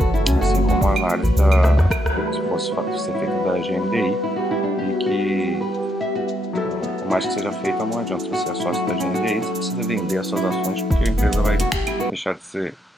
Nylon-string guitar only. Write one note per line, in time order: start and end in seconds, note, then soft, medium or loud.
0.00 0.13 F#4 medium
0.14 0.21 E4 loud
0.26 0.35 C#4 medium
0.41 0.54 F#4 loud
0.68 0.76 F#4 loud
1.23 1.35 B4 medium
1.63 1.77 E5 loud
1.78 1.85 F#4 loud
2.18 2.32 E4 medium
2.45 2.59 B3 medium
2.72 2.86 E4 medium
2.87 2.94 F#4 medium
3.14 3.27 E4 medium
3.27 3.41 F#4 medium
3.96 4.03 F#4 medium
4.23 4.36 E4 medium
4.36 4.50 F#4 medium
4.51 4.58 E4 medium
4.63 4.72 D4 medium
4.78 4.90 G4 medium
5.06 5.13 F#4 medium
5.61 5.72 B4 medium
6.01 6.14 E5 medium
6.15 6.22 F#4 medium
6.55 6.69 E4 medium
6.82 6.96 B3 medium
7.10 7.23 E4 medium
7.24 7.31 F#4 medium
7.51 7.63 E4 medium
7.64 7.78 F#4 medium
8.33 8.40 F#4 medium
8.60 8.72 E4 medium
8.72 8.87 F#4 medium
8.87 8.95 E4 medium
9.00 9.08 C#4 medium
9.14 9.26 F#4 medium
9.42 9.49 F#4 medium
9.97 10.09 B4 medium
10.36 10.49 E4 medium
10.51 10.62 F#4 medium
10.90 11.05 E4 medium
11.18 11.32 B3 medium
11.45 11.59 E4 medium
11.60 11.67 F#4 loud
11.87 11.99 E4 medium
12.00 12.10 F#4 medium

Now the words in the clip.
Assim como a análise da, se fosse ser feita da GNDI e que é, por mais que seja feita, não adianta. Se você é sócio da GNDI, você precisa vender as suas ações porque a empresa vai deixar de ser